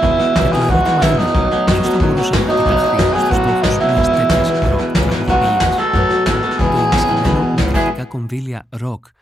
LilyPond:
<<
  \new Staff \with { instrumentName = "Tenor saxophone" } { \time 4/4 \key e \major \tempo 4 = 183 e'4. gis'8 fis'4 e'8 dis'8~ | dis'2~ dis'8 r4 dis'8~ | dis'4. gis'8 fis'4 dis'8 e'8~ | e'2. r4 |
fis'4. a'4. a'4 | gis'2. r8 gis'8 | r1 | }
  \new Staff \with { instrumentName = "Steel-string acoustic guitar" } { \time 4/4 \key e \major <e, b, e gis b e'>8 <e gis b e'>8 <e, b, e gis b e'>8 <e gis b e'>8 <e gis b e'>8 <e gis b e'>8 <e, b, e gis b e'>8 <e gis b e'>8 | <b, dis a b fis'>8 <a b fis'>8 <b, dis a b fis'>8 <a b fis'>8 <dis a b fis'>8 <a b fis'>8 <b, dis a b fis'>8 <a b fis'>8 | <b, dis a b fis'>8 <a b fis'>8 <b, dis a b fis'>8 <a b fis'>8 <dis a b fis'>8 <a b fis'>8 <b, dis a b fis'>8 <a b fis'>8 | <e, b, e gis b e'>8 <e gis b e'>8 <e, b, e gis b e'>8 <e gis b e'>8 <e gis b e'>8 <e gis b e'>8 <e, b, e gis b e'>8 <e gis b e'>8 |
<b, dis a b fis'>8 <a b fis'>8 <dis a b fis'>8 <a b fis'>8 <b, dis a b fis'>8 <a b fis'>8 <dis a b fis'>8 <a b fis'>8 | <e, b, e gis b e'>8 <e gis b e'>8 <e gis b e'>8 <e gis b e'>8 <e, b, e gis b e'>8 <e gis b e'>8 <e gis b e'>8 <e, b, e gis b e'>8 | r1 | }
  \new Staff \with { instrumentName = "Clean electric guitar" } { \clef bass \time 4/4 \key e \major <e, b,>8 <e, b,>8 <e, cis>8 <e, b,>8 <e, b,>8 <e, b,>8 <e, cis>8 <e, b,>8 | <b, fis>8 <b, fis>8 <b, gis>8 <b, fis>8 <b, fis>8 <b, fis>8 <b, gis>8 <b, fis>8 | <b, fis>8 <b, fis>8 <b, gis>8 <b, fis>8 <b, fis>8 <b, fis>8 <b, gis>8 <b, fis>8 | <e, b,>8 <e, b,>8 <e, cis>8 <e, b,>8 b,8 <e, b,>8 <e, cis>8 <e, b,>8 |
<b, fis>4 <b, gis>8 <b, gis>8 <b, fis>4 <b, gis>8 <b, gis>8 | <e, b,>4 <e, cis>8 <e, cis>8 <e, b,>4 <e, cis>8 <e gis b e' gis'>8 | r1 | }
  \new Staff \with { instrumentName = "Upright bass" } { \clef bass \time 4/4 \key e \major e,,8 r8 b,,8 r8 cis,8 r8 a,,8 r8 | b,,8 r8 fis,8 r8 a,8 r8 gis,8 r8 | b,,8 r8 fis,8 r8 a,8 r8 gis,8 r8 | e,,8 r8 b,,8 r8 cis,8 r8 cis,8 r8 |
b,,8 r8 e,8 r8 fis,8 r8 a,8 r8 | e,,8 r8 gis,,8 r8 b,,8 r8 cis,8 e,,8 | r1 | }
  \new DrumStaff \with { instrumentName = "Drums" } \drummode { \time 4/4 <bd sn>8 sn8 <hhp bd sn>8 sn16 sn16 <bd sn>8 sn8 <hhp bd sn>8 sn16 sn16 | <bd sn>8 sn8 <hhp bd sn>8 sn16 sn16 <bd sn>8 sn8 <hhp bd sn>8 sn16 sn16 | <bd sn>8 sn8 <hhp bd sn>8 sn16 sn16 <bd sn>8 sn8 <hhp bd sn>8 sn16 sn16 | <bd sn>8 sn8 <hhp bd sn>8 sn16 sn16 <bd sn>8 sn8 <hhp bd sn>8 sn8 |
<bd sn>8 sn8 <hhp bd sn>8 sn8 <bd sn>8 sn8 <hhp bd sn>8 sn16 sn16 | <bd sn>8 sn8 <hhp bd sn>8 sn16 sn16 <bd sn>4 <hhp bd sn>8 <cymc bd>8 | r4 r4 r4 r4 | }
>>